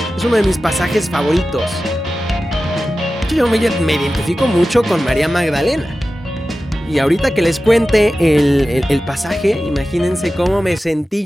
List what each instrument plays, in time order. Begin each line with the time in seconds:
Already playing: clean electric guitar F2 F3 D#4 A4
0.00 fingered electric bass F2, clean electric guitar C5
0.10 floor tom
0.21 overdriven electric guitar F3 A3 C4 D#4, clean electric guitar D#4, floor tom
0.44 fingered electric bass D#2, kick, floor tom
0.56 floor tom
0.67 fingered electric bass C2, overdriven electric guitar F3 A3 C4 D#4, clean electric guitar C4 C5, mid tom
0.79 floor tom, mid tom
0.91 clean electric guitar D#4, snare, mid tom
1.02 fingered electric bass F3, floor tom, mid tom
1.14 clean electric guitar F2 A4, overdriven electric guitar F3 A3 C4 D#4
1.37 fingered electric bass F2, clean electric guitar F2 G#4 C#5, kick, floor tom
1.49 floor tom
1.59 fingered electric bass F2, overdriven electric guitar F3 A#3 C#4 F4, clean electric guitar F3 D#5
1.72 floor tom
1.83 fingered electric bass F2, clean electric guitar C#4 C#5, snare
1.95 floor tom
2.05 overdriven electric guitar F3 A#3 C#4 F4, clean electric guitar G#4, floor tom
2.29 fingered electric bass G#2, clean electric guitar C#4 F5, kick, floor tom
2.42 floor tom
2.52 fingered electric bass F2, overdriven electric guitar F3 A#3 C#4 F4, clean electric guitar D#5, kick, mid tom
2.64 floor tom, mid tom
2.76 clean electric guitar G#3, snare, mid tom
2.88 fingered electric bass F3, floor tom, mid tom
2.98 overdriven electric guitar F3 A#3 C#4 F4, clean electric guitar C#4 C#5
3.22 fingered electric bass F2, clean electric guitar F2 F4 A#4, kick, floor tom
3.34 clean electric guitar G#4, floor tom
3.45 fingered electric bass F2, overdriven electric guitar F3 A#3 C#4 F4, clean electric guitar F3
3.57 floor tom
3.69 fingered electric bass F2, clean electric guitar C#4 C#5, snare
3.80 floor tom
3.91 overdriven electric guitar F3 A#3 C#4 F4, clean electric guitar G#4 A#4, floor tom
4.15 fingered electric bass G#2, clean electric guitar C#4, kick
4.38 fingered electric bass F2, overdriven electric guitar F3 A#3 C#4 F4, clean electric guitar C#5, mid tom
4.63 clean electric guitar G#3, snare
4.74 fingered electric bass G#2, mid tom
4.83 overdriven electric guitar F3 A#3 C#4 F4, clean electric guitar C#4, snare
4.98 snare
5.08 fingered electric bass C#2, clean electric guitar C#3 F3 B3 D#4 D#5, kick, floor tom, crash
5.12 clean electric guitar F4
5.32 clean electric guitar B3, floor tom
5.54 fingered electric bass B1, clean electric guitar D#4 C#5, snare
5.78 clean electric guitar F3 B4, floor tom, mid tom
5.89 fingered electric bass G#1, mid tom
6.01 clean electric guitar B3, kick, floor tom
6.25 fingered electric bass B1, clean electric guitar F3 C#5
6.37 floor tom
6.49 clean electric guitar D#4, snare
6.60 fingered electric bass C#2, floor tom
6.72 fingered electric bass D#2, clean electric guitar D#2 D#3 C#4 F#4 A#4, kick, floor tom, mid tom
6.95 clean electric guitar C#4 A#4, floor tom
7.07 floor tom
7.19 clean electric guitar F#4 C#5, kick, floor tom
7.31 mid tom
7.43 fingered electric bass C#2, clean electric guitar D#3, snare
7.66 clean electric guitar C#4 D#5, floor tom, mid tom
7.78 fingered electric bass A#1, mid tom
7.89 clean electric guitar D#3 C#5, kick, floor tom
8.13 fingered electric bass C#2, clean electric guitar F#4, floor tom
8.25 floor tom
8.35 clean electric guitar F4 A#4, snare
8.47 fingered electric bass D#2, floor tom
8.59 clean electric guitar D#2 G#4, kick, floor tom, mid tom
8.82 fingered electric bass F#2, clean electric guitar F#3 G#3 F4 A#4 F5, kick, floor tom
9.07 clean electric guitar G#3, floor tom
9.29 fingered electric bass F2, clean electric guitar F4 D#5, snare
9.53 clean electric guitar C#5, floor tom, mid tom
9.65 fingered electric bass C#2, mid tom
9.76 clean electric guitar G#3, kick, floor tom
9.99 clean electric guitar F2 D#5, fingered electric bass F2
10.11 floor tom
10.22 clean electric guitar F#2 C#5, snare
10.34 fingered electric bass F#2, floor tom
10.46 clean electric guitar G#2, fingered electric bass G#2, kick, floor tom, mid tom
10.69 clean electric guitar G#3 B4, floor tom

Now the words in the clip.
Es uno de mis pasajes favoritos. yo me, identifico mucho con María Magdalena. Y ahorita que les cuente el, el pasaje, imagínense cómo me sentí